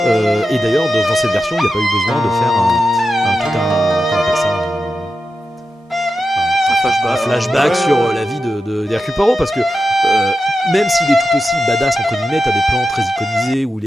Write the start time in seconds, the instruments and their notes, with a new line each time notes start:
Already playing: guzheng F3, erhu F5
0.45 erhu D#5
1.61 erhu D#6
1.72 erhu C6
2.08 guzheng A#2
2.13 erhu A#5
2.99 erhu G5
3.40 erhu D#5 F5
3.45 guzheng D#3
3.55 erhu D#5
3.70 guzheng A#3
3.90 guzheng D#4
4.12 guzheng F4
4.33 guzheng A#4
5.91 erhu F5
6.09 erhu G5
7.15 erhu D#5
7.57 guzheng G3, erhu G5
8.89 erhu D#5
9.52 erhu F5
9.74 erhu G5
10.41 erhu G5
10.60 erhu F5
11.47 erhu F5
11.96 erhu G5
12.04 erhu F5
12.14 erhu D#5
12.23 erhu F5
12.29 erhu G5
12.95 erhu G5
13.06 erhu G5
13.16 erhu F5